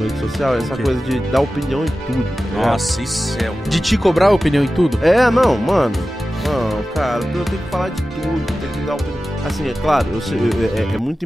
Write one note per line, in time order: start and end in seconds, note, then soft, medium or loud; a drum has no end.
0.00 0.84 D3 medium
0.00 0.82 A3 medium
0.00 0.82 C4 medium
0.00 0.19 D4 medium
0.00 0.19 F4 medium
0.00 0.84 F4 medium
0.00 0.19 A4 medium
0.00 0.19 C5 loud
0.09 0.28 D2 medium
0.09 closed hi-hat medium
0.22 0.42 D4 medium
0.22 0.42 F4 medium
0.22 0.42 A4 medium
0.22 0.42 D5 medium
0.34 0.44 D2 loud
0.34 kick loud
0.34 snare loud
0.34 closed hi-hat loud
0.47 0.57 D2 loud
0.47 0.83 D4 medium
0.47 0.83 F4 medium
0.47 0.83 A4 medium
0.47 0.83 C5 loud
0.60 0.70 D2 loud
0.60 closed hi-hat medium
0.85 0.95 G1 loud
0.85 2.87 G3 medium
0.85 2.87 D4 medium
0.85 1.21 D4 medium
0.85 1.21 G4 medium
0.85 2.87 A4 medium
0.85 1.21 A4 medium
0.85 2.87 B4 medium
0.85 1.21 B4 loud
0.85 kick loud
0.85 closed hi-hat medium
0.98 1.08 G1 medium
1.11 1.30 G1 medium
1.11 closed hi-hat medium
1.24 1.59 D4 loud
1.24 1.59 G4 medium
1.24 1.59 A4 medium
1.24 1.59 B4 loud
1.36 1.55 G2 medium
1.36 kick loud
1.36 snare loud
1.36 closed hi-hat medium
1.62 1.71 G1 loud
1.62 1.97 D4 medium
1.62 1.97 G4 medium
1.62 1.97 A4 medium
1.62 1.97 B4 medium
1.62 closed hi-hat medium
1.87 1.97 G1 medium
1.87 kick loud
1.87 snare medium
1.87 closed hi-hat medium
2.00 2.22 D4 medium
2.00 2.22 G4 medium
2.00 2.22 A4 medium
2.00 2.22 B4 loud
2.13 2.32 G1 medium
2.13 closed hi-hat medium
2.25 2.45 D4 medium
2.25 2.45 G4 medium
2.25 2.45 A4 medium
2.25 2.45 D5 medium
2.38 2.48 G1 loud
2.38 kick loud
2.38 snare loud
2.38 closed hi-hat medium
2.50 2.60 G1 loud
2.50 2.86 D4 loud
2.50 2.86 G4 medium
2.50 2.86 A4 medium
2.50 2.86 B4 loud
2.63 2.83 G1 loud
2.63 closed hi-hat medium
2.89 2.98 A1 loud
2.89 8.95 A3 medium
2.89 8.95 C4 medium
2.89 3.24 E4 medium
2.89 3.24 G4 medium
2.89 4.91 G4 medium
2.89 3.24 A4 medium
2.89 3.24 C5 loud
2.89 kick loud
2.89 closed hi-hat medium
3.02 3.11 A1 medium
3.14 3.33 A1 medium
3.14 closed hi-hat medium
3.27 3.62 E4 loud
3.27 3.62 G4 medium
3.27 3.62 A4 medium
3.27 3.62 C5 loud
3.40 3.59 A2 loud
3.40 kick loud
3.40 snare loud
3.40 closed hi-hat medium
3.65 3.75 A1 loud
3.65 4.00 E4 medium
3.65 4.00 G4 medium
3.65 4.00 A4 medium
3.65 4.00 C5 medium
3.65 closed hi-hat medium
3.91 4.00 A1 medium
3.91 kick loud
3.91 closed hi-hat medium
4.03 4.26 E4 medium
4.03 4.26 G4 medium
4.03 4.26 A4 medium
4.03 4.26 C5 loud
4.16 4.35 A1 medium
4.16 closed hi-hat medium
4.29 4.49 E4 medium
4.29 4.49 G4 medium
4.29 4.49 A4 medium
4.29 4.49 D5 loud
4.41 4.51 A1 loud
4.41 kick loud
4.41 snare loud
4.41 closed hi-hat medium
4.54 4.64 A1 medium
4.54 4.89 E4 loud
4.54 4.89 G4 medium
4.54 4.89 A4 medium
4.54 4.89 C5 loud
4.67 4.77 A1 medium
4.67 closed hi-hat medium
4.92 5.02 A1 loud
4.92 5.28 E4 medium
4.92 5.28 G4 medium
4.92 5.28 A4 medium
4.92 6.94 A4 medium
4.92 5.28 C5 loud
4.92 kick loud
4.92 closed hi-hat medium
5.05 5.15 A1 medium
5.18 5.37 A1 medium
5.18 closed hi-hat medium
5.31 5.66 E4 loud
5.31 5.66 G4 loud
5.31 5.66 A4 medium
5.31 5.66 C5 loud
5.43 5.63 A2 loud
5.43 kick loud
5.43 snare loud
5.43 closed hi-hat medium
5.69 5.78 A1 loud
5.69 6.04 E4 medium
5.69 6.04 G4 medium
5.69 6.04 A4 medium
5.69 6.04 C5 medium
5.69 closed hi-hat medium
5.94 6.04 A1 medium
5.94 kick loud
5.94 snare medium
5.94 closed hi-hat medium
6.07 6.29 E4 medium
6.07 6.29 G4 medium
6.07 6.29 A4 medium
6.07 6.29 C5 loud
6.19 6.39 A1 medium
6.19 closed hi-hat medium
6.32 6.52 E4 medium
6.32 6.52 G4 medium
6.32 6.52 A4 medium
6.32 6.52 D5 medium
6.45 6.54 A1 loud
6.45 kick loud
6.45 snare loud
6.45 closed hi-hat medium
6.58 6.67 A1 medium
6.58 6.93 E4 loud
6.58 6.93 G4 medium
6.58 6.93 A4 medium
6.58 6.93 C5 loud
6.70 6.80 A1 loud
6.70 closed hi-hat medium
6.96 7.06 D2 loud
6.96 8.97 D3 medium
6.96 7.31 D4 medium
6.96 7.31 F4 medium
6.96 8.97 F4 medium
6.96 7.31 A4 medium
6.96 7.31 C5 loud
6.96 kick loud
6.96 closed hi-hat medium
7.09 7.18 D2 medium
7.21 7.40 D2 medium
7.21 closed hi-hat medium
7.34 7.69 D4 loud
7.34 7.69 F4 medium
7.34 7.69 A4 loud
7.34 7.69 C5 loud
7.47 7.66 A1 loud
7.47 kick loud
7.47 snare loud
7.47 closed hi-hat medium
7.72 7.82 D2 loud
7.72 8.07 D4 medium
7.72 8.07 F4 medium
7.72 8.07 A4 medium
7.72 8.07 C5 medium
7.72 closed hi-hat medium
7.98 8.07 D2 medium
7.98 kick loud
7.98 closed hi-hat medium
8.10 8.33 D4 medium
8.10 8.33 F4 medium
8.10 8.33 A4 medium
8.10 8.33 C5 loud
8.23 8.42 D2 medium
8.23 closed hi-hat medium
8.36 8.55 D4 medium
8.36 8.55 F4 medium
8.36 8.55 A4 medium
8.36 8.55 D5 medium
8.48 8.58 D2 loud
8.48 kick loud
8.48 snare loud
8.48 closed hi-hat medium
8.61 8.71 D2 loud
8.61 8.96 D4 loud
8.61 8.96 F4 medium
8.61 8.96 A4 medium
8.61 8.96 C5 loud
8.74 8.83 D2 loud
8.74 closed hi-hat medium
8.99 9.09 G1 loud
8.99 10.99 G3 medium
8.99 10.99 D4 medium
8.99 9.34 D4 loud
8.99 9.34 G4 medium
8.99 10.99 A4 medium
8.99 9.34 A4 medium
8.99 9.34 B4 loud
8.99 10.99 B4 medium
8.99 kick loud
8.99 closed hi-hat medium
9.12 9.21 G1 medium
9.24 9.44 G1 medium
9.24 closed hi-hat medium
9.37 9.72 D4 loud
9.37 9.72 G4 medium
9.37 9.72 A4 loud
9.37 9.72 B4 loud
9.50 9.69 G2 loud
9.50 kick loud
9.50 snare loud
9.50 closed hi-hat medium
9.75 9.85 G1 loud
9.75 10.11 D4 medium
9.75 10.11 G4 medium
9.75 10.11 A4 medium
9.75 10.11 B4 medium
9.75 closed hi-hat medium
10.00 10.10 G1 medium
10.00 kick loud
10.00 snare medium
10.00 closed hi-hat loud
10.00 high tom medium
10.13 10.36 D4 medium
10.13 10.36 G4 medium
10.13 10.36 A4 medium
10.13 10.36 B4 loud
10.13 high tom medium
10.26 10.45 G2 medium
10.26 closed hi-hat medium
10.39 10.59 D4 medium
10.39 10.59 G4 medium
10.39 10.59 A4 medium
10.39 10.59 D5 loud
10.39 mid tom medium
10.52 10.62 G1 loud
10.52 kick loud
10.52 snare loud
10.52 closed hi-hat medium
10.52 mid tom medium
10.64 10.74 G1 loud
10.64 10.99 D4 loud
10.64 10.99 G4 medium
10.64 10.99 A4 medium
10.64 10.99 B4 loud
10.77 10.96 G2 loud
10.77 closed hi-hat medium
10.77 mid tom loud
10.90 mid tom medium